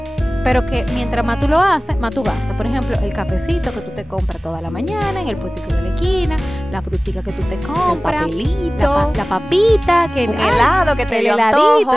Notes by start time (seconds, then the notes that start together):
Already playing: C#2 D#4
0.06 ride
0.17 F#1 G#3 C#4 E4 F#4 B4, kick, ride
0.52 kick
0.74 kick, snare, ride
0.87 G#1 D#4, snare, hi-hat pedal, ride
1.23 C#4
1.42 kick, ride
1.55 A#1, ride
1.59 G#3
1.90 G#3 E4 F#4 C#5, kick
2.12 ride
2.24 G#1 A3 C4 F#4 G#4 C5, snare, hi-hat pedal, ride
2.62 C#4
2.82 snare, ride
2.93 C#2 B3 C#4 D#4 C#5 D#5, kick, ride, shaker
3.16 shaker
3.29 E4, kick, shaker
3.50 kick, ride, shaker
3.63 D#2 B3, snare, hi-hat pedal, ride, shaker
3.87 shaker
3.98 low conga, shaker
4.18 kick, ride, shaker
4.31 E2, ride, shaker
4.55 high conga, shaker
4.65 B3 D#4 E4 B4, low conga, shaker
4.75 C#5
4.88 ride, high conga, shaker
5.01 G1 B3, snare, hi-hat pedal, ride, shaker
5.24 shaker
5.31 D4
5.36 D#4, low conga, shaker
5.57 ride, shaker
5.69 F#1 G#3 E4 F#4 B4, kick, ride, shaker
5.92 shaker
6.04 F#4, kick, shaker
6.25 kick, ride, shaker
6.38 C#2 C#4, snare, hi-hat pedal, ride, shaker
6.61 shaker
6.73 low conga, shaker
6.93 kick, ride, shaker
7.05 A#1, ride, shaker
7.29 E3 C#4, high conga, shaker
7.41 G#3 E4 F#4 B4, kick, low conga, shaker
7.62 A#3 F#4, ride, high conga, shaker
7.75 G#1 G#3 F#4 G#4 A4, snare, hi-hat pedal, ride, shaker
7.79 C5
7.96 shaker
8.10 A3, low conga, shaker
8.32 ride, shaker
8.45 C#2 B3 D#4 E4 C#5, kick, ride, shaker
8.66 shaker
8.79 C#4, kick, shaker
9.01 B3, kick, ride, shaker
9.14 D#2 C#4, snare, hi-hat pedal, ride, shaker
9.36 shaker
9.49 low conga, shaker
9.69 kick, ride, shaker
9.82 E2, ride, shaker
10.05 high conga, shaker
10.17 B3 D#4 E4 F#4, low conga, shaker
10.38 ride, high conga, shaker
10.51 G1, snare, hi-hat pedal, ride, shaker
10.74 shaker
10.87 low conga, shaker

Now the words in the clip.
pero que mientras más tú lo haces, más tú gastas. Por ejemplo, el cafecito que tú te compras toda la mañana en el puestico de la esquina, la frutica que tú te El compras, papelito, la, pa- la papita, que un helado que te el heladito, antojo.